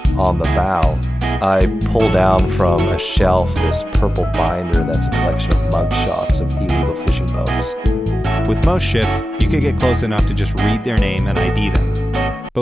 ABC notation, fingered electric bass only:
X:1
M:4/4
L:1/16
Q:1/4=77
K:F#dor
V:1 name="Fingered electric bass" clef=bass
C,,2 C,, z B,,,3 z2 A,,, A,,,2 F,,,3 z | E,,,2 E,,, z G,,,3 z2 B,,, A,,,2 G,,,3 z | C,,2 C,, z B,,,3 z2 A,,, A,,,2 F,,,3 z | E,,,2 E,,, z G,,,3 z2 B,,, A,,,2 G,,,3 z |]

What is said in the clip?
on the bow, I pull down from a shelf this purple binder that's a collection of mug shots of illegal fishing boats. With most ships, you could get close enough to just read their name and ID them. But